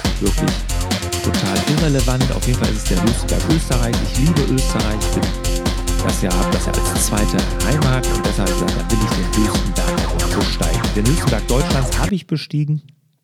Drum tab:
CC |----------------|x---------------|----------------|----------------|
RD |x-x-xxx-x-x-xxxx|--x-x-x-x-x-x-x-|x-x-xxx-x-x-xxx-|x-x-x-x-x-x-x-x-|
HH |xooxxxoxxxoxxxox|xxoxxxoxxxoxxxox|xxoxxxoxxxoxxxox|xxoxxxoxxxoxxxox|
SH |xxxxxxxxxxxxxxxx|xxxxxxxxxxxxxxxx|xxxxxxxxxxxxxxxx|xxxxxxxxxxxxxxxx|
SD |o---o---o---oooo|o---oo--o-o-o--o|o---o---o---o-o-|o---oo--o-o-o--o|
BD |o---o-----------|o---o---o---o---|o---o---o---o---|o---o---o---o---|

CC |----------------|----------------|----------------|
RD |x-x-xxx-x-x-xxx-|x-x-x-x-x-x-x-x-|x-x-xxx-x-x-xxx-|
HH |xooxxxoxxxoxxxox|xxoxxxoxxxoxxxox|xxoxxxoxxxoxxxox|
SH |xxxxxxxxxxxxxxxx|xxxxxxxxxxxxxxxx|xxxxxxxxxxxxxxxx|
SD |o---o---o---o-o-|o---oo--o-o-o--o|o---o---o---o-o-|
BD |o---o---o---o---|o---o---o---o---|o---o---o---o---|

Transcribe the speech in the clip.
wirklich total irrelevant. Auf jeden Fall ist es der höchste Berg Österreichs. Ich liebe Österreich, ich bin das ja, habe das ja als zweite Heimat und deshalb habe ich gesagt, da will ich den höchsten Berg auch mal besteigen. Den höchsten Berg Deutschlands habe ich bestiegen,